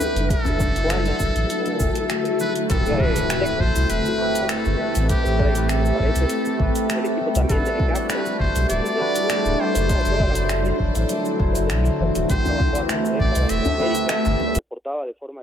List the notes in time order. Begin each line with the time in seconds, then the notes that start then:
Already playing: G3 D4 E4 A4 B4 F#5
0.00 A3 B4, djembe tone, cabasa
0.15 F#1, closed hi-hat, cabasa
0.29 D3 A3 E4 F#4 A4, kick, closed hi-hat, djembe slap, cabasa
0.45 F#1, closed hi-hat, djembe slap, djembe tone, djembe bass, cabasa
0.60 F#3, kick, djembe bass, cabasa
0.76 E4, closed hi-hat, djembe slap, cabasa
0.90 A3, finger snap, closed hi-hat, cabasa
1.06 closed hi-hat, cabasa
1.20 F#1, kick, djembe tone, cabasa
1.36 A1, closed hi-hat, cabasa
1.50 closed hi-hat, cabasa
1.66 A3, closed hi-hat, cabasa
1.80 F#1 A3, kick, djembe slap, djembe tone, cabasa
1.95 closed hi-hat, cabasa
2.10 A3, finger snap, closed hi-hat, cabasa
2.25 closed hi-hat, cabasa
2.40 F#3 B4, cabasa
2.56 E4, closed hi-hat, cabasa
2.69 A1 A3 C4 G4 A4 B4, kick, closed hi-hat, impact, cabasa
2.86 A3, cabasa
2.99 A3 B4, kick
3.14 A3 C4 G4, closed hi-hat, cabasa
3.18 A4
3.30 A3, finger snap, closed hi-hat, cabasa
3.46 cabasa
3.60 A1 G3 C5, kick
3.75 C2 E4, closed hi-hat, cabasa
3.90 E1 A3 B4, closed hi-hat, cabasa
4.05 cabasa
4.18 A3 C4 G4
4.22 B4
4.35 closed hi-hat, cabasa
4.49 A4, finger snap, closed hi-hat, cabasa
4.65 G1 A3, cabasa
4.80 A3
4.95 A1, closed hi-hat, cabasa
5.09 A3 C4 G4 B4, kick, closed hi-hat, cabasa
5.25 A1, cabasa
5.40 G3, kick
5.54 A3 C4 E4 G4 B4, closed hi-hat, cabasa
5.69 A3 A4, finger snap, closed hi-hat, cabasa
5.85 cabasa
6.00 A1, kick
6.16 C2, closed hi-hat, cabasa
6.30 closed hi-hat, cabasa
6.45 A3, cabasa
6.58 A1 A3 C4 G4 B4, kick
6.75 closed hi-hat, cabasa
6.90 A3, finger snap, closed hi-hat, cabasa
7.05 cabasa
7.20 G3
7.35 C2 E4, closed hi-hat, cabasa
7.49 G1 G3 A3 D4 F#4 A4 B4 D5, kick, closed hi-hat, cabasa
7.66 cabasa
7.80 kick
7.94 G3 D4 F#4, closed hi-hat, cabasa
7.99 D5
8.09 B4, finger snap, closed hi-hat, cabasa
8.26 A3, cabasa
8.39 G1 A3 C5, kick
8.56 B1, closed hi-hat, cabasa
8.69 D1 A3 D5, closed hi-hat, cabasa
8.86 cabasa
8.98 G3 D4 F#4 B4
9.16 E4, closed hi-hat, cabasa
9.30 A3, finger snap, closed hi-hat, cabasa
9.45 D1, cabasa
9.60 C5
9.75 F#1, closed hi-hat, cabasa
9.89 D3 F#3 A3 D4 E4 F#4 C5, kick, closed hi-hat, cabasa
10.05 F#1 A3, closed hi-hat, cabasa
10.20 A3, kick
10.34 F#3 D4 E4, closed hi-hat, cabasa
10.38 C5
10.49 A3, finger snap, closed hi-hat, cabasa
10.65 cabasa
10.80 F#1 F#3, kick
10.95 A1 E4, closed hi-hat, cabasa
11.09 A3, closed hi-hat, cabasa
11.25 cabasa
11.38 F#1 F#3 D4 E4, kick
11.42 C5
11.55 A3, closed hi-hat, cabasa
11.70 B1, finger snap, closed hi-hat, cabasa
11.85 A3, cabasa
11.99 F#1 E3
12.15 D1 E4, closed hi-hat, cabasa
12.29 A1 A3 C4 G4 C5, kick, closed hi-hat, djembe slap, cabasa
12.45 djembe tone, djembe bass, cabasa
12.60 G3, kick, djembe bass
12.74 A3 C4 E4 G4, closed hi-hat, djembe slap, cabasa
12.78 B4
12.89 A3, finger snap, closed hi-hat, cabasa
13.05 cabasa
13.20 A1 D5, kick, djembe tone
13.35 C2, closed hi-hat, cabasa
13.49 E1 E5, closed hi-hat, cabasa
13.65 A3, djembe tone, djembe bass, cabasa
13.78 A3 C4 G4, djembe slap, djembe tone
13.82 B4
13.95 closed hi-hat, cabasa
14.09 A3 E5, finger snap, closed hi-hat, cabasa
14.25 G1, djembe slap, cabasa
14.39 G3, djembe tone
14.55 A1 E4, closed hi-hat, cabasa